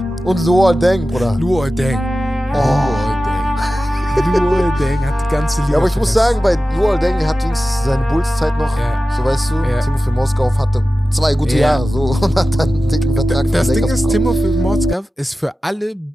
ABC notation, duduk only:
X:1
M:4/4
L:1/8
Q:1/4=48
K:Gdor
V:1 name="Duduk"
z3 C D2 D2 | B,2 C2 B,2 D D | z8 |]